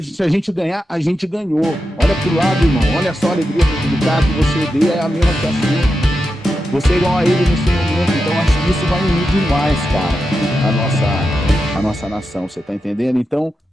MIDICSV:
0, 0, Header, 1, 4, 480
1, 0, Start_track
1, 0, Tempo, 401070
1, 504, Time_signature, 4, 2, 24, 8
1, 7224, Tempo, 407332
1, 15674, End_track
2, 0, Start_track
2, 0, Title_t, "Distorted electric guitar"
2, 0, Program_c, 0, 30
2, 2400, Note_on_c, 0, 50, 84
2, 2406, Note_on_c, 0, 57, 90
2, 2415, Note_on_c, 0, 62, 109
2, 2622, Note_off_c, 0, 57, 0
2, 2625, Note_off_c, 0, 50, 0
2, 2637, Note_on_c, 0, 57, 69
2, 2639, Note_on_c, 0, 50, 58
2, 2649, Note_off_c, 0, 62, 0
2, 2839, Note_off_c, 0, 57, 0
2, 2840, Note_off_c, 0, 50, 0
2, 2875, Note_on_c, 0, 60, 83
2, 2882, Note_on_c, 0, 67, 103
2, 2883, Note_on_c, 0, 72, 101
2, 3118, Note_on_c, 0, 50, 57
2, 3119, Note_off_c, 0, 60, 0
2, 3122, Note_off_c, 0, 67, 0
2, 3123, Note_off_c, 0, 72, 0
2, 3127, Note_on_c, 0, 57, 69
2, 3319, Note_off_c, 0, 50, 0
2, 3323, Note_off_c, 0, 57, 0
2, 3358, Note_on_c, 0, 62, 82
2, 3378, Note_on_c, 0, 69, 101
2, 3382, Note_on_c, 0, 74, 97
2, 3599, Note_off_c, 0, 62, 0
2, 3609, Note_off_c, 0, 69, 0
2, 3611, Note_off_c, 0, 74, 0
2, 4304, Note_on_c, 0, 50, 90
2, 4320, Note_on_c, 0, 57, 90
2, 4323, Note_on_c, 0, 62, 107
2, 4539, Note_off_c, 0, 50, 0
2, 4540, Note_off_c, 0, 57, 0
2, 4554, Note_on_c, 0, 50, 65
2, 4554, Note_on_c, 0, 57, 67
2, 4561, Note_off_c, 0, 62, 0
2, 4755, Note_off_c, 0, 50, 0
2, 4755, Note_off_c, 0, 57, 0
2, 4817, Note_on_c, 0, 60, 89
2, 4825, Note_on_c, 0, 67, 91
2, 4828, Note_on_c, 0, 72, 104
2, 5036, Note_off_c, 0, 60, 0
2, 5040, Note_on_c, 0, 50, 54
2, 5041, Note_on_c, 0, 57, 68
2, 5052, Note_off_c, 0, 67, 0
2, 5053, Note_off_c, 0, 72, 0
2, 5239, Note_off_c, 0, 50, 0
2, 5239, Note_off_c, 0, 57, 0
2, 5298, Note_on_c, 0, 62, 87
2, 5302, Note_on_c, 0, 69, 97
2, 5307, Note_on_c, 0, 74, 94
2, 5528, Note_off_c, 0, 62, 0
2, 5531, Note_off_c, 0, 69, 0
2, 5533, Note_off_c, 0, 74, 0
2, 6250, Note_on_c, 0, 50, 86
2, 6261, Note_on_c, 0, 57, 110
2, 6264, Note_on_c, 0, 62, 96
2, 6478, Note_off_c, 0, 50, 0
2, 6486, Note_off_c, 0, 57, 0
2, 6492, Note_on_c, 0, 50, 66
2, 6494, Note_off_c, 0, 62, 0
2, 6500, Note_on_c, 0, 57, 64
2, 6688, Note_off_c, 0, 50, 0
2, 6692, Note_off_c, 0, 57, 0
2, 6727, Note_on_c, 0, 60, 93
2, 6730, Note_on_c, 0, 67, 105
2, 6741, Note_on_c, 0, 72, 105
2, 6968, Note_off_c, 0, 60, 0
2, 6969, Note_off_c, 0, 67, 0
2, 6975, Note_off_c, 0, 72, 0
2, 6989, Note_on_c, 0, 50, 54
2, 6997, Note_on_c, 0, 57, 65
2, 7179, Note_off_c, 0, 50, 0
2, 7183, Note_off_c, 0, 57, 0
2, 7213, Note_on_c, 0, 62, 96
2, 7224, Note_on_c, 0, 74, 104
2, 7231, Note_on_c, 0, 69, 105
2, 7449, Note_off_c, 0, 62, 0
2, 7455, Note_off_c, 0, 74, 0
2, 7458, Note_off_c, 0, 69, 0
2, 8171, Note_on_c, 0, 50, 90
2, 8178, Note_on_c, 0, 62, 111
2, 8179, Note_on_c, 0, 57, 97
2, 8402, Note_off_c, 0, 50, 0
2, 8411, Note_off_c, 0, 62, 0
2, 8412, Note_off_c, 0, 57, 0
2, 8416, Note_on_c, 0, 50, 65
2, 8430, Note_on_c, 0, 57, 66
2, 8609, Note_off_c, 0, 50, 0
2, 8616, Note_off_c, 0, 57, 0
2, 8663, Note_on_c, 0, 60, 82
2, 8667, Note_on_c, 0, 72, 101
2, 8668, Note_on_c, 0, 67, 99
2, 8893, Note_off_c, 0, 60, 0
2, 8895, Note_off_c, 0, 72, 0
2, 8896, Note_off_c, 0, 67, 0
2, 8913, Note_on_c, 0, 50, 55
2, 8923, Note_on_c, 0, 57, 67
2, 9098, Note_off_c, 0, 50, 0
2, 9103, Note_off_c, 0, 57, 0
2, 9149, Note_on_c, 0, 53, 87
2, 9152, Note_on_c, 0, 60, 98
2, 9164, Note_on_c, 0, 65, 99
2, 9617, Note_off_c, 0, 53, 0
2, 9619, Note_off_c, 0, 60, 0
2, 9625, Note_off_c, 0, 65, 0
2, 9626, Note_on_c, 0, 56, 91
2, 9639, Note_on_c, 0, 63, 96
2, 9641, Note_on_c, 0, 68, 109
2, 9856, Note_off_c, 0, 56, 0
2, 9862, Note_off_c, 0, 63, 0
2, 9863, Note_off_c, 0, 68, 0
2, 9894, Note_on_c, 0, 57, 87
2, 9899, Note_on_c, 0, 64, 98
2, 9902, Note_on_c, 0, 69, 114
2, 10094, Note_on_c, 0, 50, 89
2, 10110, Note_off_c, 0, 57, 0
2, 10113, Note_off_c, 0, 64, 0
2, 10114, Note_off_c, 0, 69, 0
2, 10124, Note_on_c, 0, 57, 94
2, 10145, Note_on_c, 0, 62, 101
2, 13619, Note_off_c, 0, 50, 0
2, 13623, Note_on_c, 0, 50, 105
2, 13641, Note_off_c, 0, 57, 0
2, 13646, Note_on_c, 0, 57, 106
2, 13663, Note_off_c, 0, 62, 0
2, 13668, Note_on_c, 0, 62, 111
2, 13856, Note_off_c, 0, 50, 0
2, 13868, Note_off_c, 0, 57, 0
2, 13879, Note_off_c, 0, 62, 0
2, 15674, End_track
3, 0, Start_track
3, 0, Title_t, "Picked electric bass"
3, 0, Program_c, 1, 34
3, 2427, Note_on_c, 1, 38, 84
3, 2646, Note_off_c, 1, 38, 0
3, 2678, Note_on_c, 1, 38, 80
3, 2892, Note_off_c, 1, 38, 0
3, 2909, Note_on_c, 1, 48, 94
3, 3126, Note_off_c, 1, 48, 0
3, 3141, Note_on_c, 1, 38, 86
3, 3362, Note_off_c, 1, 38, 0
3, 3382, Note_on_c, 1, 50, 85
3, 3602, Note_off_c, 1, 50, 0
3, 4329, Note_on_c, 1, 38, 86
3, 4554, Note_off_c, 1, 38, 0
3, 4586, Note_on_c, 1, 38, 79
3, 4803, Note_off_c, 1, 38, 0
3, 4828, Note_on_c, 1, 48, 89
3, 5044, Note_off_c, 1, 48, 0
3, 5056, Note_on_c, 1, 38, 83
3, 5278, Note_off_c, 1, 38, 0
3, 5286, Note_on_c, 1, 50, 90
3, 5513, Note_off_c, 1, 50, 0
3, 6259, Note_on_c, 1, 38, 87
3, 6482, Note_off_c, 1, 38, 0
3, 6496, Note_on_c, 1, 38, 89
3, 6721, Note_off_c, 1, 38, 0
3, 6745, Note_on_c, 1, 48, 99
3, 6967, Note_off_c, 1, 48, 0
3, 6984, Note_on_c, 1, 38, 88
3, 7208, Note_off_c, 1, 38, 0
3, 7229, Note_on_c, 1, 50, 100
3, 7448, Note_off_c, 1, 50, 0
3, 8196, Note_on_c, 1, 38, 83
3, 8411, Note_off_c, 1, 38, 0
3, 8417, Note_on_c, 1, 38, 80
3, 8641, Note_off_c, 1, 38, 0
3, 8667, Note_on_c, 1, 48, 89
3, 8886, Note_off_c, 1, 48, 0
3, 8913, Note_on_c, 1, 38, 86
3, 9129, Note_off_c, 1, 38, 0
3, 9154, Note_on_c, 1, 41, 91
3, 9594, Note_off_c, 1, 41, 0
3, 9628, Note_on_c, 1, 44, 98
3, 9847, Note_off_c, 1, 44, 0
3, 9868, Note_on_c, 1, 45, 79
3, 10088, Note_off_c, 1, 45, 0
3, 10103, Note_on_c, 1, 38, 92
3, 13555, Note_off_c, 1, 38, 0
3, 13660, Note_on_c, 1, 38, 86
3, 13859, Note_off_c, 1, 38, 0
3, 15674, End_track
4, 0, Start_track
4, 0, Title_t, "Drums"
4, 1943, Note_on_c, 9, 38, 66
4, 2063, Note_off_c, 9, 38, 0
4, 2417, Note_on_c, 9, 51, 98
4, 2420, Note_on_c, 9, 36, 112
4, 2537, Note_off_c, 9, 51, 0
4, 2540, Note_off_c, 9, 36, 0
4, 2651, Note_on_c, 9, 51, 75
4, 2771, Note_off_c, 9, 51, 0
4, 2899, Note_on_c, 9, 51, 100
4, 2909, Note_on_c, 9, 38, 104
4, 3019, Note_off_c, 9, 51, 0
4, 3029, Note_off_c, 9, 38, 0
4, 3138, Note_on_c, 9, 51, 73
4, 3140, Note_on_c, 9, 36, 88
4, 3258, Note_off_c, 9, 51, 0
4, 3259, Note_off_c, 9, 36, 0
4, 3372, Note_on_c, 9, 51, 103
4, 3377, Note_on_c, 9, 36, 83
4, 3492, Note_off_c, 9, 51, 0
4, 3497, Note_off_c, 9, 36, 0
4, 3611, Note_on_c, 9, 51, 77
4, 3731, Note_off_c, 9, 51, 0
4, 3851, Note_on_c, 9, 51, 102
4, 3860, Note_on_c, 9, 38, 109
4, 3970, Note_off_c, 9, 51, 0
4, 3980, Note_off_c, 9, 38, 0
4, 4089, Note_on_c, 9, 51, 70
4, 4208, Note_off_c, 9, 51, 0
4, 4322, Note_on_c, 9, 51, 108
4, 4330, Note_on_c, 9, 36, 111
4, 4442, Note_off_c, 9, 51, 0
4, 4450, Note_off_c, 9, 36, 0
4, 4574, Note_on_c, 9, 51, 75
4, 4694, Note_off_c, 9, 51, 0
4, 4797, Note_on_c, 9, 51, 91
4, 4806, Note_on_c, 9, 38, 104
4, 4917, Note_off_c, 9, 51, 0
4, 4926, Note_off_c, 9, 38, 0
4, 5049, Note_on_c, 9, 36, 89
4, 5050, Note_on_c, 9, 51, 72
4, 5059, Note_on_c, 9, 38, 30
4, 5169, Note_off_c, 9, 36, 0
4, 5170, Note_off_c, 9, 51, 0
4, 5179, Note_off_c, 9, 38, 0
4, 5285, Note_on_c, 9, 36, 81
4, 5285, Note_on_c, 9, 51, 86
4, 5405, Note_off_c, 9, 36, 0
4, 5405, Note_off_c, 9, 51, 0
4, 5522, Note_on_c, 9, 51, 74
4, 5642, Note_off_c, 9, 51, 0
4, 5757, Note_on_c, 9, 51, 87
4, 5766, Note_on_c, 9, 38, 109
4, 5876, Note_off_c, 9, 51, 0
4, 5886, Note_off_c, 9, 38, 0
4, 6001, Note_on_c, 9, 51, 69
4, 6121, Note_off_c, 9, 51, 0
4, 6146, Note_on_c, 9, 38, 33
4, 6251, Note_on_c, 9, 49, 103
4, 6252, Note_on_c, 9, 36, 114
4, 6266, Note_off_c, 9, 38, 0
4, 6371, Note_off_c, 9, 36, 0
4, 6371, Note_off_c, 9, 49, 0
4, 6497, Note_on_c, 9, 51, 69
4, 6617, Note_off_c, 9, 51, 0
4, 6729, Note_on_c, 9, 51, 89
4, 6739, Note_on_c, 9, 38, 106
4, 6849, Note_off_c, 9, 51, 0
4, 6859, Note_off_c, 9, 38, 0
4, 6975, Note_on_c, 9, 51, 79
4, 6980, Note_on_c, 9, 36, 91
4, 7095, Note_off_c, 9, 51, 0
4, 7100, Note_off_c, 9, 36, 0
4, 7217, Note_on_c, 9, 51, 93
4, 7224, Note_on_c, 9, 36, 85
4, 7335, Note_off_c, 9, 51, 0
4, 7342, Note_off_c, 9, 36, 0
4, 7463, Note_on_c, 9, 51, 80
4, 7581, Note_off_c, 9, 51, 0
4, 7706, Note_on_c, 9, 51, 88
4, 7715, Note_on_c, 9, 38, 99
4, 7824, Note_off_c, 9, 51, 0
4, 7833, Note_off_c, 9, 38, 0
4, 7944, Note_on_c, 9, 51, 74
4, 8062, Note_off_c, 9, 51, 0
4, 8180, Note_on_c, 9, 51, 106
4, 8188, Note_on_c, 9, 36, 116
4, 8298, Note_off_c, 9, 51, 0
4, 8306, Note_off_c, 9, 36, 0
4, 8415, Note_on_c, 9, 51, 67
4, 8533, Note_off_c, 9, 51, 0
4, 8663, Note_on_c, 9, 51, 94
4, 8672, Note_on_c, 9, 38, 96
4, 8780, Note_off_c, 9, 51, 0
4, 8790, Note_off_c, 9, 38, 0
4, 8901, Note_on_c, 9, 51, 77
4, 8907, Note_on_c, 9, 36, 85
4, 9019, Note_off_c, 9, 51, 0
4, 9024, Note_off_c, 9, 36, 0
4, 9145, Note_on_c, 9, 51, 93
4, 9147, Note_on_c, 9, 36, 79
4, 9263, Note_off_c, 9, 51, 0
4, 9265, Note_off_c, 9, 36, 0
4, 9394, Note_on_c, 9, 51, 67
4, 9512, Note_off_c, 9, 51, 0
4, 9624, Note_on_c, 9, 51, 92
4, 9634, Note_on_c, 9, 38, 110
4, 9742, Note_off_c, 9, 51, 0
4, 9752, Note_off_c, 9, 38, 0
4, 9863, Note_on_c, 9, 51, 65
4, 9981, Note_off_c, 9, 51, 0
4, 9997, Note_on_c, 9, 38, 32
4, 10099, Note_on_c, 9, 57, 88
4, 10103, Note_on_c, 9, 36, 107
4, 10115, Note_off_c, 9, 38, 0
4, 10216, Note_off_c, 9, 57, 0
4, 10221, Note_off_c, 9, 36, 0
4, 10337, Note_on_c, 9, 57, 40
4, 10339, Note_on_c, 9, 36, 62
4, 10449, Note_on_c, 9, 49, 43
4, 10455, Note_off_c, 9, 57, 0
4, 10457, Note_off_c, 9, 36, 0
4, 10566, Note_off_c, 9, 49, 0
4, 10570, Note_on_c, 9, 57, 41
4, 10579, Note_on_c, 9, 36, 61
4, 10688, Note_off_c, 9, 57, 0
4, 10690, Note_on_c, 9, 49, 47
4, 10697, Note_off_c, 9, 36, 0
4, 10808, Note_off_c, 9, 49, 0
4, 10810, Note_on_c, 9, 57, 48
4, 10817, Note_on_c, 9, 36, 64
4, 10926, Note_on_c, 9, 49, 42
4, 10927, Note_off_c, 9, 57, 0
4, 10935, Note_off_c, 9, 36, 0
4, 11043, Note_off_c, 9, 49, 0
4, 11052, Note_on_c, 9, 57, 47
4, 11054, Note_on_c, 9, 36, 66
4, 11169, Note_on_c, 9, 49, 46
4, 11170, Note_off_c, 9, 57, 0
4, 11171, Note_off_c, 9, 36, 0
4, 11287, Note_off_c, 9, 49, 0
4, 11299, Note_on_c, 9, 36, 69
4, 11303, Note_on_c, 9, 57, 53
4, 11411, Note_on_c, 9, 49, 51
4, 11417, Note_off_c, 9, 36, 0
4, 11421, Note_off_c, 9, 57, 0
4, 11529, Note_off_c, 9, 49, 0
4, 11532, Note_on_c, 9, 57, 46
4, 11540, Note_on_c, 9, 36, 63
4, 11650, Note_off_c, 9, 57, 0
4, 11655, Note_on_c, 9, 49, 54
4, 11657, Note_off_c, 9, 36, 0
4, 11773, Note_off_c, 9, 49, 0
4, 11781, Note_on_c, 9, 36, 65
4, 11783, Note_on_c, 9, 57, 49
4, 11899, Note_off_c, 9, 36, 0
4, 11901, Note_off_c, 9, 57, 0
4, 11907, Note_on_c, 9, 49, 59
4, 12013, Note_on_c, 9, 57, 52
4, 12019, Note_on_c, 9, 36, 61
4, 12025, Note_off_c, 9, 49, 0
4, 12131, Note_off_c, 9, 57, 0
4, 12137, Note_off_c, 9, 36, 0
4, 12139, Note_on_c, 9, 49, 55
4, 12257, Note_off_c, 9, 49, 0
4, 12269, Note_on_c, 9, 38, 85
4, 12385, Note_off_c, 9, 38, 0
4, 12385, Note_on_c, 9, 38, 95
4, 12503, Note_off_c, 9, 38, 0
4, 12503, Note_on_c, 9, 48, 85
4, 12615, Note_off_c, 9, 48, 0
4, 12615, Note_on_c, 9, 48, 94
4, 12733, Note_off_c, 9, 48, 0
4, 12748, Note_on_c, 9, 48, 95
4, 12866, Note_off_c, 9, 48, 0
4, 12869, Note_on_c, 9, 47, 98
4, 12987, Note_off_c, 9, 47, 0
4, 12989, Note_on_c, 9, 47, 96
4, 13107, Note_off_c, 9, 47, 0
4, 13117, Note_on_c, 9, 45, 97
4, 13233, Note_off_c, 9, 45, 0
4, 13233, Note_on_c, 9, 45, 101
4, 13343, Note_off_c, 9, 45, 0
4, 13343, Note_on_c, 9, 45, 106
4, 13456, Note_on_c, 9, 43, 91
4, 13461, Note_off_c, 9, 45, 0
4, 13574, Note_off_c, 9, 43, 0
4, 13576, Note_on_c, 9, 43, 103
4, 13644, Note_on_c, 9, 57, 109
4, 13652, Note_on_c, 9, 36, 108
4, 13653, Note_on_c, 9, 38, 104
4, 13694, Note_off_c, 9, 43, 0
4, 13762, Note_off_c, 9, 57, 0
4, 13769, Note_off_c, 9, 36, 0
4, 13771, Note_off_c, 9, 38, 0
4, 15674, End_track
0, 0, End_of_file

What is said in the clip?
se a gente ganhar, a gente ganhou. Olha pro lado, irmão. Olha só a alegria do, do cara que você odeia, é a mesma que a sua. Você é igual a ele nesse momento. Então, acho que isso vai unir demais, cara, a nossa, a nossa nação. Você tá entendendo? Então,